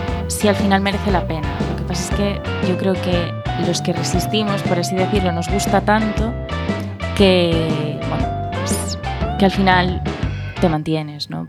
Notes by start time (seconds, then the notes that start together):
Already playing: F3 G3 A3 B3 D4 F4 G4 A4 B4
0.08 E2, kick, closed hi-hat
0.41 G2 G3 B3 F4 A4 D5, closed hi-hat
0.58 F2, snare, closed hi-hat
0.77 B4
0.91 E2 G3 B3 F4 A4, closed hi-hat
1.09 B1 D5, kick, closed hi-hat
1.28 B4
1.43 F1 G3 B3 F4 A4, kick, closed hi-hat
1.60 C#2 F3 A3 B3 D4 G4, snare, closed hi-hat
1.93 G3 B3 F4 A4, closed hi-hat
2.11 D2 E3 A3 C4 D4 F#4 D5, kick, closed hi-hat
2.45 F#2 D3 C4 E4 F#4 A#4, closed hi-hat
2.62 A2 C5, snare, closed hi-hat
2.95 G2 D3 C4 E4 F#4, closed hi-hat
3.12 A2 D5, kick, closed hi-hat
3.46 B2 D3 C4 E4 F#4 F#5, kick, closed hi-hat
3.63 D3, snare, closed hi-hat
3.96 C3 D3 E3 A3 C4 D4 E4 F#4 A4, closed hi-hat
4.13 B2 F5, kick, closed hi-hat
4.47 D3 C4 E4 F#4 D5, closed hi-hat
4.65 C3 F5, snare, closed hi-hat
4.97 B2 D3 E3 A3 C4 D4 E4 F#4, snare, closed hi-hat
5.03 F#5
5.15 F#2, kick, closed hi-hat
5.19 F#5
5.48 C2 D3 C4 E4 F#4, kick, closed hi-hat
5.53 F5
5.65 B1 F5, snare, closed hi-hat
5.98 D3 E3 A#3 C4 D4 E4 F#4 G4 E5, closed hi-hat
6.17 C2, kick, closed hi-hat
6.49 E2 C4 E4 A#4 D5, closed hi-hat
6.67 G2 E5, snare, closed hi-hat
7.00 F2 C4 E4 A#4 D5 E5, closed hi-hat
7.19 G2 D5, kick, closed hi-hat
7.52 A2 E3 A#3 C4 D4 E4 G4 A#4 D5 E5, kick, closed hi-hat
7.68 C3, snare, closed hi-hat
8.02 A1 C4 E4 A#4 D5, closed hi-hat
8.20 G1 F3 A3 B3 D4 G4 F5, kick, closed hi-hat
8.52 G2 G3 B3 F4 A4, closed hi-hat
8.57 D5
8.69 F2, snare, closed hi-hat
9.03 C2 G3 B3 F4 A4 G5, closed hi-hat
9.21 D2 E3 A3 C4 D4 A4 F#5, kick, high tom
9.38 high tom
9.54 C2 D3 C4 E4 F#4
9.71 D2, mid tom
9.88 floor tom
10.06 D3 C4 E4 F#4, snare
10.23 G1, kick, crash
10.56 B1 G3 B3 F4 A4, ride